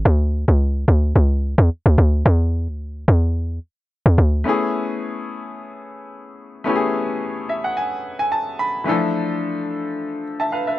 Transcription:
0.05 log drum bass D2
0.48 log drum bass C#2
0.88 log drum bass D2
1.16 log drum bass C#2
1.58 log drum bass E2
1.86 log drum bass D2
1.98 log drum bass D2
2.26 log drum bass E2
2.68 log drum bass D2
3.08 log drum bass E2
4.06 log drum bass E2
4.18 log drum bass D2
4.44 grand piano A3 B3 C#4 E4
4.49 grand piano G#4
6.64 grand piano A3 B3 C#4 E4
6.69 grand piano G4
6.76 grand piano G#4
7.49 grand piano E5
7.64 grand piano F#5
7.77 grand piano G#5
8.19 grand piano G#5
8.32 grand piano A5
8.59 grand piano B5
8.84 grand piano E3 A3 D4 E4
8.89 grand piano F3 A4
10.40 grand piano E5 A5
10.52 grand piano B4 F5
10.67 grand piano B4 E5

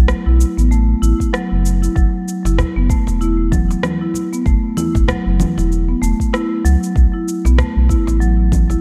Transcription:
Already playing: analog synth bass B1, marimba F#3
0.08 cross-stick, cabasa
0.26 analog synth bass B1, marimba E4
0.41 cabasa
0.57 analog synth bass A1, marimba B3, cabasa
0.71 marimba A3, cabasa
1.02 analog synth bass A1, marimba E4, cabasa
1.20 kick, cabasa
1.33 marimba F#3, cross-stick, cabasa
1.51 analog synth bass F#1
1.66 cabasa
1.82 marimba E4, cabasa
1.96 analog synth bass F#1, marimba F#3, kick, cabasa
2.28 cabasa
2.45 analog synth bass F#1, marimba E4, cajon slap, cabasa
2.58 cajon bass, cross-stick, cabasa
2.76 analog synth bass F#1, marimba B3
2.90 marimba A3, kick, cabasa
3.07 analog synth bass E1, cajon slap, cabasa
3.21 marimba E4, cabasa
3.52 marimba F#3, kick, low conga, cabasa
3.71 cajon slap, cabasa
3.83 cross-stick, low conga, cabasa
4.01 marimba E4
4.14 cajon slap, cabasa
4.32 marimba B3, cabasa
4.46 analog synth bass F#1, marimba A3, kick, cabasa
4.77 marimba E4, low conga, cabasa
4.95 analog synth bass F#1, kick, cajon bass, cajon slap, cabasa
5.08 marimba F#3, cajon bass, cross-stick, cabasa
5.26 analog synth bass F#1
5.40 low conga, cabasa
5.57 analog synth bass E1, marimba E4, cajon slap, cabasa
5.72 cabasa
5.89 marimba B3
6.02 analog synth bass E1, marimba A3, cabasa
6.20 kick, cabasa
6.33 marimba E4, cross-stick, cabasa
6.65 analog synth bass C#2, marimba F#3, cajon slap, cabasa
6.83 cabasa
6.96 analog synth bass B1, kick, cabasa
7.13 marimba E4
7.28 cabasa
7.45 analog synth bass B1, marimba B3, cajon slap, cabasa
7.58 marimba A3, cajon bass, cross-stick, cabasa
7.76 analog synth bass B1
7.89 marimba E4, kick, cabasa
8.07 analog synth bass A1, cajon slap, cabasa
8.20 marimba F#3, cabasa
8.52 kick, low conga, cabasa
8.70 marimba E4, cajon slap, cabasa

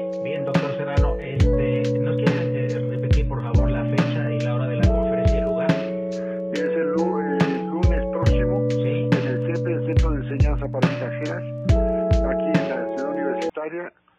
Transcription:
Already playing: tine electric piano F#3 E4 A4 G#5, vibraphone C#5
0.12 shaker
0.54 snare, closed hi-hat
0.94 vibraphone B4, kick, closed hi-hat, shaker
0.99 vibraphone A4
1.36 tine electric piano B2 A3
1.40 tine electric piano D4, vibraphone B4, kick, closed hi-hat
1.47 tine electric piano B4
1.53 tine electric piano C#5
1.84 closed hi-hat, shaker
2.26 snare, closed hi-hat
2.69 shaker
3.11 kick, closed hi-hat
3.53 tine electric piano B2 A3 D4, kick, shaker
3.58 tine electric piano D5
3.97 vibraphone D5, snare, closed hi-hat
4.40 closed hi-hat, shaker
4.79 tine electric piano F#3 E4
4.83 tine electric piano G#4, vibraphone E5, kick, closed hi-hat
4.89 tine electric piano A4
5.25 kick, closed hi-hat, shaker
5.69 vibraphone C#5, snare, closed hi-hat
6.12 shaker
6.56 vibraphone B4, closed hi-hat
6.96 tine electric piano F#3 E4 G#5, vibraphone A4, shaker
7.01 tine electric piano A4
7.40 snare, closed hi-hat
7.83 vibraphone C#5, kick, closed hi-hat, shaker
8.22 tine electric piano B2 A3
8.26 tine electric piano D4, vibraphone B4, kick, closed hi-hat
8.32 tine electric piano D5
8.70 closed hi-hat, shaker
9.12 snare, closed hi-hat
9.55 shaker
9.96 kick, closed hi-hat
10.40 kick, shaker
10.82 vibraphone D5, snare, closed hi-hat
11.25 closed hi-hat, shaker
11.65 tine electric piano F#3 E4, analog synth pad F#3 E4, kick, closed hi-hat
11.69 analog synth pad A3 G#5, tine electric piano G#4, vibraphone E5
11.76 tine electric piano A4
12.11 kick, closed hi-hat, shaker
12.55 vibraphone C#5, snare, closed hi-hat
12.98 shaker
13.41 vibraphone B4, closed hi-hat

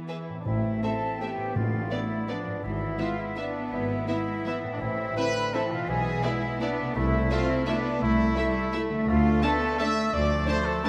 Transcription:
Already playing: viola section E3, harp E3 E4 E5, cello section B3
0.07 trumpet section E4, violin section G#4 B4 E5, harp B4, flute section E5
0.28 harp A2 E4
0.34 harp C4
0.38 trumpet section D4, harp E4, flute section D5
0.43 timpani A2, trumpet section E4, harp A4
0.47 double bass section A1, cello section A3, bassoon C4, oboe E5, flute section E5
0.82 viola section A3, violin section C4 E5, bassoon C4, cello section C4, french horn section C4 E4, trumpet section A4, oboe E5, flute section A5
1.20 viola section A3, cello section B3, french horn section C4 E4, violin section C4 E5, trumpet section G4, flute section G5
1.37 harp A2
1.42 harp B3
1.46 harp D4
1.51 harp B4
1.55 double bass section A1, timpani A2, cello section A3, bassoon B3, trumpet section F4, oboe D5, flute section F5
1.91 violin section B3 D5, viola section B3, french horn section B3 D4, trumpet section E4, flute section E5
2.28 cello section F3, violin section B3 D5, bassoon B3, viola section B3, french horn section B3 D4, trumpet section D4, oboe D5, flute section D5
2.46 harp G#2
2.51 harp B3
2.55 harp E4
2.60 double bass section G#1, cello section E3, trumpet section E4, harp B4, oboe E5
2.64 bassoon B3, flute section E5
2.98 cello section G#3, french horn section B3 E4, viola section B3, violin section E4 E5, trumpet section F4, flute section F5
3.19 trumpet section E4, flute section E5
3.36 viola section B3, cello section B3, french horn section B3 E4, trumpet section D4, violin section E4 E5, flute section D5
3.71 double bass section G#1, bassoon B3, trumpet section E4, oboe E5, flute section E5
4.08 cello section G#3, french horn section B3 E4, bassoon B3, viola section B3, trumpet section E4, violin section E4 E5, flute section E5, oboe E5
4.45 cello section E3, french horn section B3 E4, viola section B3, bassoon B3, trumpet section E4, violin section E4 E5, flute section E5, oboe E5
4.63 harp A2
4.68 harp C4
4.72 trumpet section D4, harp E4, flute section D5
4.77 double bass section A1, trumpet section E4, harp A4
4.81 bassoon C4, oboe E5, flute section E5
5.16 cello section D3, french horn section C4 E4, viola section C4, violin section E4 E5, trumpet section B4, flute section B5
5.53 cello section E3, viola section C4, bassoon C4, french horn section C4 E4, violin section E4 E5, trumpet section A4, oboe E5, flute section A5
5.69 harp B2, trumpet section F4, flute section F5
5.75 harp B3
5.79 harp E4
5.84 bassoon B3, trumpet section G#4, harp D5
5.88 double bass section B1, oboe E5, flute section G#5
6.23 cello section G#3, bassoon B3, viola section B3, french horn section B3 E4, violin section E4 D5, trumpet section E4, oboe E5, flute section E5
6.60 bassoon B3, french horn section B3 E4, viola section B3, cello section B3, trumpet section D4, violin section E4 D5, flute section D5, oboe E5
6.79 harp C3
6.83 harp A3
6.88 harp E4
6.92 double bass section C2, bassoon A3, trumpet section E4, harp A4, flute section E5, oboe E5
6.97 cello section A3
7.31 viola section A3, french horn section A3 E4, cello section C4, violin section E4 E5, trumpet section F4, flute section F5
7.49 trumpet section E4, flute section E5
7.66 viola section A3, cello section B3, trumpet section D4, violin section E4 E5, flute section D5
7.70 french horn section A3 E4
8.01 double bass section C2, cello section A3, bassoon A3, trumpet section E4, oboe E5, flute section E5
8.36 cello section G3, bassoon A3, viola section A3, french horn section A3 E4, violin section E4 E5, trumpet section E4, flute section E5, oboe E5
8.72 cello section A3, viola section A3, french horn section A3 E4, violin section E4 E5
8.89 harp D3
8.94 harp A3
8.99 harp D4
9.03 harp A4
9.07 double bass section D2, bassoon A3, trumpet section F4, oboe D5, flute section F5
9.42 viola section A3, bassoon A3, french horn section A3 D4, cello section B3, violin section D4 A5, trumpet section A4, oboe D5, flute section A5
9.78 cello section A3, viola section A3, french horn section A3 D4, violin section D4 A5, trumpet section E5, flute section E6
10.13 double bass section D2, cello section F3, bassoon A3, oboe D5, trumpet section D5, flute section D6
10.47 french horn section A3 D4, viola section A3, violin section D4 A5, trumpet section C5, flute section C6
10.66 trumpet section A4, flute section A5
10.83 cello section G3, french horn section A3 D4, viola section A3, violin section D4 A5, trumpet section B4, flute section B5

